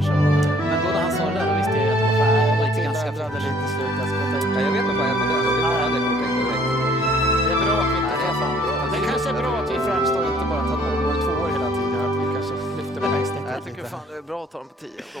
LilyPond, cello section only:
\new Staff \with { instrumentName = "Cello section" } { \clef bass \time 3/4 \key g \major \tempo 4 = 112 d,4 e,4 fis,8 g,8 | a,2~ a,8 r8 | g,4 g,4 g,4 | b,4 b,4 b,4 |
c4 c4 c4 | d,4 d,4 d,4 | e,4 d,4 d,4 | g,4 g,4 g,4 |
g,8 r2 r8 | }